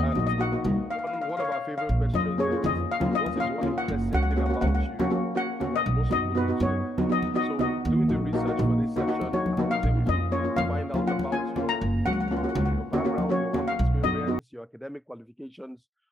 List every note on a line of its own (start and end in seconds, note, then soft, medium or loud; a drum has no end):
0.07 0.11 D#5 medium
0.12 0.54 A#1 medium
0.12 0.31 A#3 medium
0.12 0.31 D#4 medium
0.12 0.18 D#5 medium
0.12 high conga medium
0.16 0.31 F#4 medium
0.16 0.25 D#5 medium
0.27 0.34 D#5 medium
0.38 0.47 A#3 medium
0.38 0.47 D#4 medium
0.38 0.48 F#4 loud
0.38 0.92 F#5 loud
0.52 0.60 A#3 medium
0.52 0.60 D#4 medium
0.52 0.60 F#4 medium
0.64 0.75 C2 loud
0.64 0.87 A#3 medium
0.64 0.87 D#4 medium
0.64 0.88 F#4 medium
0.64 low conga medium
0.91 0.98 F5 medium
0.99 1.05 F5 medium
1.07 1.12 F5 medium
1.13 1.20 F5 medium
1.22 1.28 F5 medium
1.29 1.35 F5 medium
1.37 1.79 C#5 medium
1.37 1.43 F5 medium
1.45 1.51 F5 medium
1.52 1.58 F5 medium
1.78 2.12 F5 medium
1.89 2.08 A#1 loud
2.13 2.29 A#3 medium
2.13 2.29 C#4 medium
2.13 2.30 F4 medium
2.13 2.40 D#5 medium
2.13 high conga medium
2.38 2.46 A#3 medium
2.38 2.46 C#4 medium
2.38 2.47 G#4 medium
2.38 2.65 C#5 medium
2.51 2.59 A#3 medium
2.51 2.59 C#4 medium
2.51 2.59 F4 medium
2.62 2.83 F2 loud
2.62 2.85 A#3 medium
2.62 2.86 C#4 medium
2.62 2.86 F4 medium
2.62 2.90 D#5 medium
2.62 low conga medium
2.91 3.13 F5 loud
3.00 3.08 A#3 medium
3.00 3.08 C#4 medium
3.00 3.08 F4 medium
3.00 high conga medium
3.00 low conga loud
3.11 3.28 A#3 medium
3.11 3.28 C#4 medium
3.11 3.28 F4 medium
3.11 3.40 D#5 loud
3.26 high conga medium
3.36 3.52 A#3 medium
3.36 3.52 C#4 medium
3.36 3.53 F4 medium
3.40 3.78 F5 loud
3.61 3.87 A#3 medium
3.61 3.87 C#4 medium
3.61 3.87 F4 medium
3.61 low conga medium
3.78 4.13 F#5 loud
3.88 4.07 F#1 loud
4.13 4.51 C#2 medium
4.13 4.28 A#3 medium
4.13 4.28 C#4 medium
4.13 4.28 F#4 medium
4.13 4.21 F#5 loud
4.13 high conga medium
4.23 4.28 F#5 medium
4.31 4.36 F#5 medium
4.36 4.44 A#3 medium
4.36 4.44 C#4 medium
4.36 4.45 F#4 medium
4.36 4.44 F#5 medium
4.46 4.57 A#3 medium
4.46 4.57 C#4 medium
4.46 4.51 F#5 medium
4.50 4.57 F#4 medium
4.50 4.59 F#5 medium
4.61 4.81 C#2 loud
4.61 4.84 A#3 medium
4.61 4.84 C#4 medium
4.61 4.84 F#4 medium
4.61 4.66 F#5 medium
4.61 low conga medium
4.67 4.73 F#5 medium
4.75 4.81 F#5 medium
4.99 5.06 A#3 loud
4.99 5.07 C#4 loud
4.99 5.07 F#4 loud
4.99 high conga medium
4.99 low conga medium
5.10 5.26 A#3 medium
5.10 5.26 C#4 medium
5.10 5.27 F#4 loud
5.35 5.51 A#3 medium
5.35 5.51 C#4 medium
5.35 5.51 F#4 medium
5.35 5.75 F#5 loud
5.60 5.85 A#3 medium
5.60 5.85 C#4 medium
5.60 5.86 F#4 loud
5.60 low conga medium
5.76 6.09 D#5 loud
5.86 6.05 B1 loud
6.10 6.49 F#2 loud
6.10 6.25 B3 medium
6.10 6.26 D#4 medium
6.10 6.26 F#4 medium
6.10 6.37 D#5 loud
6.10 high conga medium
6.35 6.43 B3 medium
6.35 6.43 D#4 medium
6.35 6.43 F#4 medium
6.35 6.62 B4 medium
6.48 6.55 B3 medium
6.48 6.56 D#4 medium
6.48 6.56 F#4 medium
6.60 6.79 F#2 loud
6.60 6.82 B3 medium
6.60 6.83 D#4 medium
6.60 6.83 F#4 medium
6.60 7.12 C#5 medium
6.60 low conga medium
6.98 7.05 B3 medium
6.98 7.05 D#4 medium
6.98 7.05 F#4 medium
6.98 high conga medium
6.98 low conga medium
7.09 7.25 B3 medium
7.09 7.25 D#4 medium
7.09 7.25 F#4 medium
7.09 7.35 D#5 loud
7.23 high conga medium
7.34 7.50 B3 medium
7.34 7.50 D#4 medium
7.34 7.50 F#4 loud
7.34 7.60 D#5 loud
7.59 7.84 B3 medium
7.59 7.84 D#4 medium
7.59 7.85 F#4 medium
7.59 8.55 D#5 medium
7.59 low conga medium
7.85 8.04 D#2 loud
8.08 8.47 A#1 medium
8.08 8.24 A#3 medium
8.08 8.24 D#4 medium
8.08 8.25 F#4 medium
8.08 high conga medium
8.33 8.41 A#3 loud
8.33 8.42 D#4 loud
8.33 8.42 F#4 medium
8.47 8.54 A#3 medium
8.47 8.54 D#4 medium
8.47 8.54 F#4 loud
8.58 8.78 A#1 loud
8.58 8.81 A#3 medium
8.58 8.81 D#4 medium
8.58 8.81 F#4 medium
8.58 low conga medium
8.96 9.03 A#3 loud
8.96 9.04 D#4 medium
8.96 9.04 F#4 loud
8.96 low conga medium
9.07 9.23 A#3 medium
9.07 9.23 D#4 medium
9.07 9.24 F#4 loud
9.21 high conga medium
9.33 9.48 A#3 medium
9.33 9.48 D#4 medium
9.33 9.49 F#4 medium
9.33 9.68 C#5 medium
9.33 high conga medium
9.46 high conga medium
9.57 9.83 A#3 medium
9.57 9.83 D#4 medium
9.57 9.83 F#4 medium
9.57 low conga medium
9.71 10.05 F5 medium
9.83 10.02 A#1 loud
10.06 10.46 F2 medium
10.06 10.22 A#3 medium
10.06 10.23 C#4 medium
10.06 10.23 F4 medium
10.06 10.31 D#5 loud
10.06 high conga medium
10.31 10.40 A#3 medium
10.31 10.40 C#4 medium
10.31 10.40 F4 medium
10.31 10.55 C#5 medium
10.44 10.52 A#3 medium
10.44 10.52 C#4 medium
10.44 10.52 F4 medium
10.56 10.77 F2 loud
10.56 10.79 A#3 medium
10.56 10.79 C#4 medium
10.56 10.80 F4 medium
10.56 11.08 F5 loud
10.56 low conga medium
10.94 11.02 A#3 medium
10.94 11.02 C#4 medium
10.94 11.02 F4 loud
10.94 high conga medium
10.94 low conga medium
11.06 11.22 A#3 medium
11.06 11.22 C#4 medium
11.06 11.22 F4 medium
11.06 11.33 F#5 loud
11.19 high conga medium
11.32 11.47 A#3 medium
11.32 11.47 C#4 medium
11.32 11.48 F4 medium
11.32 11.71 G#5 medium
11.56 11.81 A#3 medium
11.56 11.81 C#4 medium
11.56 11.82 F4 medium
11.56 low conga medium
11.69 12.07 A#5 loud
11.81 12.00 F#1 loud
12.06 12.44 C#2 medium
12.06 12.21 A#3 medium
12.06 12.22 C#4 medium
12.06 12.22 F#4 medium
12.06 12.12 F#5 loud
12.06 high conga medium
12.13 12.19 F#5 medium
12.20 12.27 F#5 medium
12.28 12.39 A#3 medium
12.28 12.39 C#4 medium
12.28 12.35 F#5 medium
12.32 12.39 F4 medium
12.37 12.43 F#5 medium
12.43 12.51 A#3 medium
12.43 12.51 C#4 medium
12.43 12.51 F#4 medium
12.43 12.48 F#5 medium
12.49 12.56 F#5 medium
12.55 12.75 C#2 loud
12.55 12.78 A#3 medium
12.55 12.78 C#4 medium
12.55 12.78 F#4 medium
12.55 12.64 F#5 medium
12.55 low conga medium
12.65 12.73 F#5 medium
12.93 13.00 A#3 medium
12.93 13.01 C#4 medium
12.93 13.01 F#4 loud
12.93 low conga medium
13.05 13.20 A#3 loud
13.05 13.20 C#4 medium
13.05 13.21 F#4 loud
13.18 high conga medium
13.29 13.45 A#3 medium
13.29 13.45 C#4 medium
13.29 13.46 F#4 medium
13.29 13.70 C#5 medium
13.53 13.79 A#3 medium
13.53 13.79 C#4 medium
13.53 13.80 F#4 loud
13.53 low conga medium
13.68 14.06 F5 loud
13.79 13.99 B1 loud
14.03 14.39 F#2 medium
14.03 14.19 B3 medium
14.03 14.19 D#4 medium
14.03 14.20 F#4 medium
14.03 14.39 D#5 loud
14.03 high conga medium
14.27 14.36 B3 medium
14.27 14.36 D#4 medium
14.27 14.37 F#4 medium